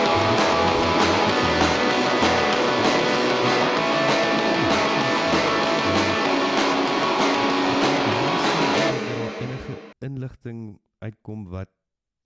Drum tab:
HH |o-o-o-o-|o-o-o-o-|o-o-o---|o-o-o-o-|
SD |--o---o-|--o---o-|--o---o-|--o---o-|
FT |--------|--------|-------o|--------|
BD |oo-ooo--|oo-ooo--|oo-ooo--|o--ooo-o|

HH |o-o-o-o-|o-o-o-o-|o-o-o-o-|--------|
SD |--o---o-|--o---o-|--o---oo|o-------|
FT |--------|--------|--------|--------|
BD |o--ooo-o|o--ooo-o|o--ooo--|--------|